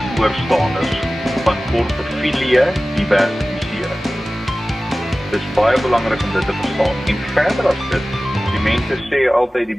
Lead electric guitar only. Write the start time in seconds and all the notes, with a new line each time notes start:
Already playing: G5
0.50 F#5
0.81 E5
1.90 D5
2.12 D5
2.32 C5
2.56 D5
3.19 D5
4.48 C6
4.58 A5
4.70 G5
4.82 A5
4.92 G5
5.02 E5
5.13 B4
6.19 D6
6.30 A5
6.42 G5
6.53 A5
6.63 G5
6.74 E5
6.85 B4
7.81 D6
8.13 D6
8.25 C6
8.37 A5
8.48 C6
8.58 C#6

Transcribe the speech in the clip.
voorstanders van portefeulje diversifisering. Dit is baie belangrik om dit te verstaan. En verder as dit, Die mense sê altyd die